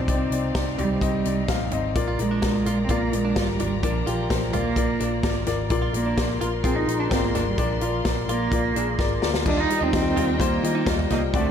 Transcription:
Already playing: C3 C4 D#4 F4 C5 D5 F5
0.08 C2 C4 D#4 D5, kick, closed hi-hat
0.30 C2 C4 D#4 D5, closed hi-hat
0.55 C2 C4 D#4 D5, kick, snare, closed hi-hat
0.78 C2 G3 C4 D#4 D5, closed hi-hat, floor tom
1.01 C2 C4 D#4 D#5, kick, closed hi-hat
1.25 C2 C4 D#4 D5, closed hi-hat
1.48 A#1 C4 D#4 F5, kick, snare, closed hi-hat
1.71 G#1 C4 D#4 D#5, closed hi-hat, floor tom
1.94 A#1 A#2 A#3 F4 A#4 D5 A#5, kick, closed hi-hat
2.08 F4
2.19 A#1 G#3 A#3 F4 D5, closed hi-hat
2.31 D4
2.42 A#3 F4 D5, kick, snare, closed hi-hat
2.65 A#1 A#3 F4 D5, closed hi-hat
2.84 C4
2.89 A#1 A#3 F4 D5, kick, closed hi-hat
3.12 A#1 G#3 A#3 F4 D5, closed hi-hat
3.25 D4
3.35 G#1 A#3 F4 D5, kick, snare, closed hi-hat
3.40 G3
3.59 G#1 A#3 D4 F4 D5, closed hi-hat, floor tom
3.83 A#1 A#2 F3 A#3 D4 F4 D5, kick, closed hi-hat
4.06 A#1 F3 A#3 F4 G4, closed hi-hat
4.29 A#1 A#3 F4 C5, kick, snare, closed hi-hat
4.53 A#1 A#3 F4 D5, closed hi-hat, floor tom
4.76 A#1 A#3 F4 D5, kick, closed hi-hat
5.00 A#1 A#3 D4 F4 D5, closed hi-hat
5.23 G#1 A#3 F4 D5, kick, snare, closed hi-hat
5.46 G#1 A#3 F4 D5, snare, closed hi-hat, floor tom
5.70 A#1 A#2 A#3 F4 D5 C6, kick, closed hi-hat
5.82 F4
5.93 A#1 A#3 F4 D5, closed hi-hat
6.06 D4
6.17 A#3 F4 D5, kick, snare, closed hi-hat
6.40 A#1 A#3 F4 A#4, closed hi-hat
6.64 A#1 A#3 C4 F4 G#4, kick, closed hi-hat
6.75 D#4
6.87 A#1 A#3 F4 A#4, closed hi-hat
6.99 D4
7.11 G#1 A#3 C4 F4 D5, kick, snare, closed hi-hat
7.24 A#3
7.34 G#1 A#3 D4 F4 D5, snare, closed hi-hat, floor tom
7.48 G3
7.58 A#1 A#2 F3 A#3 D4 F4 D5, kick, closed hi-hat
7.81 A#1 A#3 F4 D5, closed hi-hat
8.05 A#1 A#3 F4 D5, kick, snare, closed hi-hat
8.28 A#1 A#3 F4 D5, closed hi-hat
8.52 A#1 A#3 F4 D5, kick, closed hi-hat
8.75 A#1 A#3 D4 F4 G#4, closed hi-hat
8.99 G#1 A#3 F4 D5, kick, snare
9.22 D2 A#3 F4 D5, snare
9.34 snare
9.46 D#2 D#3 G3 D4 D#4 F4 A#4 D#5 G5, kick, crash
9.57 D#4 F4
9.69 G3 F4 D#5, closed hi-hat
9.81 D#2 C4 D#4
9.93 D#2 G3 F4 D#5, kick, snare, closed hi-hat
10.16 D#2 G3 F4 D#5, closed hi-hat, floor tom
10.39 D#2 G3 A#3 F4 C5, kick, closed hi-hat
10.63 D#3 G3 F4 D#5, closed hi-hat
10.75 D#4
10.86 D#2 G3 F4 D#5, kick, snare, closed hi-hat
10.99 floor tom
11.10 C2 G3 A#3 D#4 F4 D#5, snare, closed hi-hat, floor tom
11.32 D2 D3 C4 D4 F#4 C5 D5 A5, kick, closed hi-hat
11.37 A3

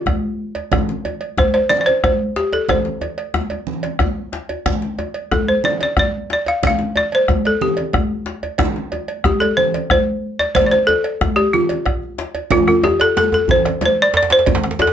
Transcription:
Already playing: F4
0.06 bombo rim, bombo low, cowbell, djembe tone, high conga, djembe bass
0.55 cowbell, djembe slap, djembe tone
0.72 bombo rim, bombo low, cowbell, high conga, low conga, djembe bass
0.89 djembe slap
1.05 cowbell, high conga, djembe tone
1.20 cowbell, high conga
1.38 C5, bombo rim, bombo low, djembe slap, high conga, djembe bass
1.54 C5, bombo rim, cowbell, high conga, djembe tone
1.69 D5, high conga, low conga
1.81 D5
1.86 C5, cowbell, djembe slap
2.04 C5, bombo rim, bombo low, cowbell, high conga, djembe tone, djembe bass
2.36 G4, djembe slap
2.53 A4, cowbell, djembe slap, djembe tone
2.69 C5, bombo rim, bombo low, cowbell, high conga, low conga, djembe bass
2.85 djembe slap
3.01 cowbell, djembe slap, djembe tone, high conga
3.18 bombo rim, cowbell, djembe slap
3.34 bombo rim, djembe slap, high conga, djembe bass
3.50 bombo rim, cowbell, high conga, djembe tone
3.67 djembe slap, low conga
3.83 bombo rim, cowbell, djembe slap, high conga
3.99 bombo rim, bombo low, cowbell, djembe tone, high conga, djembe bass
4.32 bombo rim, djembe slap
4.49 cowbell, djembe tone
4.66 bombo rim, bombo low, cowbell, high conga, djembe bass, low conga
4.82 djembe slap
4.99 cowbell, djembe tone, high conga
5.14 cowbell, high conga
5.32 A4, bombo rim, bombo low, djembe slap, high conga, djembe bass
5.47 C5, bombo rim, djembe tone, high conga
5.64 D5, high conga, low conga
5.81 D5, cowbell, djembe slap
5.97 D5, bombo rim, bombo low, cowbell, djembe tone, high conga, djembe bass
6.30 D5, djembe slap
6.46 F5, cowbell, djembe slap, djembe tone
6.63 bombo rim, bombo low, cowbell, high conga, djembe bass, low conga
6.67 F5
6.79 djembe slap
6.96 D5, cowbell, djembe tone, high conga
7.12 C5, cowbell, high conga
7.28 bombo rim, bombo low, djembe slap, high conga, djembe bass
7.45 A4, cowbell, high conga, djembe tone
7.61 G4, high conga, low conga
7.77 cowbell, djembe slap
7.93 bombo rim, bombo low, cowbell, high conga, djembe tone, djembe bass
8.26 djembe slap
8.43 cowbell, djembe slap, djembe tone
8.58 bombo rim, bombo low, cowbell, high conga, low conga, djembe bass
8.76 djembe slap
8.92 cowbell, high conga, djembe tone
9.08 cowbell, high conga
9.24 G4, bombo rim, bombo low, djembe slap, high conga, djembe bass
9.40 A4, cowbell, high conga, djembe tone
9.57 C5, high conga, low conga
9.74 cowbell, djembe slap
9.90 C5, bombo rim, bombo low, cowbell, high conga, djembe tone, djembe bass
10.39 D5, cowbell, djembe slap, djembe tone
10.55 C5, bombo rim, bombo low, cowbell, djembe slap, high conga, low conga, djembe bass
10.66 D5
10.71 C5, bombo rim, djembe slap, high conga
10.87 A4, bombo rim, cowbell, djembe tone
11.04 bombo rim, cowbell, djembe slap
11.21 bombo rim, bombo low, djembe slap, high conga, djembe bass
11.36 G4, cowbell, djembe slap, djembe tone
11.53 F4, bombo rim, low conga
11.69 cowbell, djembe slap
11.86 bombo rim, bombo low, cowbell, djembe tone
12.02 djembe slap, high conga
12.18 bombo rim, djembe slap
12.35 cowbell, djembe slap, djembe tone
12.51 F4, bombo low, cowbell, djembe slap, high conga, low conga, djembe bass
12.68 F4, bombo rim, djembe tone
12.83 G4, cowbell, djembe slap, djembe tone, high conga
13.00 A4, cowbell, djembe slap
13.17 A4, djembe slap, high conga
13.32 A4, bombo rim, djembe tone, high conga
13.48 C5, bombo low, djembe tone, djembe bass, low conga
13.65 bombo rim, cowbell, djembe slap
13.81 cowbell, djembe slap, djembe tone, high conga
13.86 C5
13.98 high conga
14.02 D5
14.14 D5, djembe slap
14.23 djembe slap
14.30 C5, cowbell, djembe slap, high conga, djembe tone
14.39 djembe slap
14.46 bombo low, cowbell, djembe slap, high conga, low conga, djembe bass
14.55 djembe slap
14.64 bombo rim, djembe slap
14.71 djembe slap
14.79 A4, cowbell, djembe slap, djembe tone, high conga
14.87 djembe slap

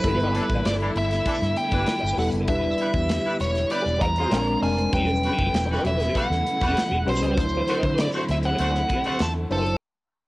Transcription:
Already playing: D3 A3 E4 B4
0.04 G1 G3 A#3 B3 E4 A4, kick, closed hi-hat
0.10 B3
0.20 closed hi-hat
0.35 E3 D4 A4, closed hi-hat
0.49 A1, kick, closed hi-hat
0.65 G1 D5, snare, closed hi-hat
0.80 E3 D4 A4, closed hi-hat
0.96 G1 E5, closed hi-hat
1.11 snare, closed hi-hat
1.25 E3 D4 A4, muted fingered electric bass stroke, kick, closed hi-hat
1.41 G2, snare, closed hi-hat
1.56 G5, closed hi-hat
1.71 G1 E3 D4 B4, kick, closed hi-hat
1.86 snare, closed hi-hat
2.03 G1
2.17 E1 G3 B3 E4 A4 F#5, open hi-hat
2.33 F#1, closed hi-hat
2.48 E1 E3 G3 B3 D4 E4 B4 E5, kick, closed hi-hat
2.78 G3 E4 B4, closed hi-hat
2.93 E2, kick, closed hi-hat
3.09 snare, closed hi-hat
3.24 G3 E4 B4, closed hi-hat
3.40 E1 C#5, snare, closed hi-hat
3.55 snare, closed hi-hat
3.70 G3 E4 B4 D5, closed hi-hat
3.86 E1, closed hi-hat
4.01 E2 A#5, kick, closed hi-hat
4.16 G#3 F4 C5, closed hi-hat
4.31 A#1 G#3 A#3 C4 D4 F4 A#4, snare, closed hi-hat
4.47 closed hi-hat
4.61 F1 G#3 C4 D4 A#4 G#5, open hi-hat
4.78 closed hi-hat
4.92 E1 B2 C#3 E3 F#3 G3 A3 C#4 E4 B4 G5, kick, closed hi-hat
5.08 closed hi-hat
5.23 G3 F#4 B4, closed hi-hat
5.39 F#1, kick, closed hi-hat
5.54 E1, snare, closed hi-hat
5.70 G3 F#4 B4
5.85 E1 E5, closed hi-hat
6.00 snare, closed hi-hat
6.15 G3 F#4 B4 F#5, muted fingered electric bass stroke, kick, closed hi-hat
6.30 E2, snare
6.47 closed hi-hat
6.61 E1 G3 F#4 B4, kick, closed hi-hat
6.77 snare, closed hi-hat
6.91 E1
7.06 B1 G3 C#4 F#4 B4 C5, open hi-hat
7.22 C#2, closed hi-hat
7.36 D2 D3 F#3 A3 C4 D4 E4 C5, kick, closed hi-hat
7.67 A3 F#4 C5, closed hi-hat
7.83 D3, kick, closed hi-hat
7.98 D5, snare, closed hi-hat
8.12 A3 F#4 C5, closed hi-hat
8.28 D2 E5, snare, closed hi-hat
8.43 F#5, closed hi-hat
8.58 D2 A3 F#4 C5, closed hi-hat
8.75 snare
8.89 kick, closed hi-hat
9.04 A3 F#4 C5 F#5, closed hi-hat
9.19 E2 A5, snare, closed hi-hat
9.50 F#1 F#3 D4 E4 A4 C5, open hi-hat
9.66 closed hi-hat

